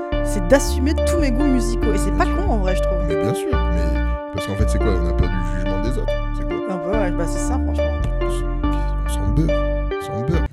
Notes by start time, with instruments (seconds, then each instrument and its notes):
Already playing: synth keys D4 F4 D5
0.12 808-style bass D1, synth keys D4
0.55 synth keys D4
0.66 808-style bass D2
0.98 synth keys D5
1.19 808-style bass F1
1.40 synth keys F4
1.83 808-style bass G1, synth keys D4
2.25 808-style bass A#1, synth keys D4
2.36 808-style bass G1
2.46 808-style bass G1
2.68 synth keys D5
3.10 synth keys G4
3.53 808-style bass A#1, synth keys D4
3.95 synth keys D4
4.38 synth keys D5
4.59 808-style bass A#1
4.81 synth keys F4
5.23 808-style bass D1, synth keys D4
5.66 synth keys D4
5.87 808-style bass D1
6.08 synth keys D5
6.51 synth keys F4
6.93 808-style bass D1, synth keys D4
7.36 synth keys D4
7.47 808-style bass D2
7.78 synth keys D5
8.00 808-style bass F1
8.21 synth keys F4
8.63 808-style bass G1, synth keys D4
9.06 808-style bass A#1, synth keys D4
9.17 808-style bass G1
9.27 808-style bass G1
9.49 synth keys D5
9.91 synth keys G4
10.34 808-style bass A#1, synth keys D4